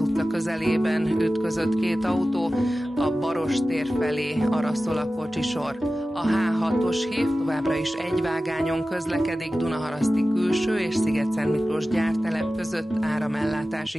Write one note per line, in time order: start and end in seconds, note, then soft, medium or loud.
0.00 0.65 A3 medium
0.00 0.20 C#4 medium
0.15 0.17 E4 medium
0.15 1.09 E4 medium
0.64 1.62 A3 medium
0.64 1.16 F#4 medium
1.10 1.58 E4 medium
1.15 2.58 A4 medium
1.59 2.10 E4 medium
1.64 2.58 A3 medium
2.07 2.11 C#4 medium
2.12 2.58 C#4 medium
2.52 2.56 B3 medium
2.58 3.49 B3 medium
2.97 3.48 D4 medium
3.03 4.88 F#4 medium
3.45 3.95 C#4 medium
3.51 3.88 B3 medium
3.90 4.39 B3 medium
3.95 5.81 A4 medium
4.36 5.74 A3 medium
4.41 5.34 B3 medium
4.88 6.27 B4 medium
5.36 6.28 B3 medium
5.82 6.28 D4 medium
6.24 6.73 A3 medium
6.28 7.19 E4 medium
6.70 7.15 B3 medium
6.70 8.14 A4 medium
7.17 7.67 C#4 medium
7.17 7.63 E4 medium
7.65 8.11 E4 medium
7.65 8.14 C#5 medium
8.10 8.58 E4 medium
8.10 8.60 F#4 medium
8.59 9.04 E4 medium
8.59 10.01 E5 medium
9.05 9.18 E4 medium
9.13 9.20 D4 medium
9.19 9.54 E4 medium
9.52 10.02 B3 medium
9.52 10.01 G#4 medium
10.01 10.94 A3 medium
10.01 10.50 C#4 medium
10.49 10.93 E4 medium
10.49 10.98 F#4 medium
10.95 11.89 A3 medium
10.95 11.44 E4 medium
11.44 11.88 F#4 medium
11.44 13.41 A4 medium
11.91 12.89 A3 medium
11.91 13.38 E4 medium
12.40 13.87 C#5 medium
12.90 13.87 A3 medium
13.41 13.87 E4 medium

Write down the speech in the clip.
utca közelében ütközött két autó, a Baros tér felé araszol a kocsisor. A H6-os hév továbbra is egy vágányon közlekedik Dunaharaszti külső és Sziget-Szent Miklós gyártelep között áramellátási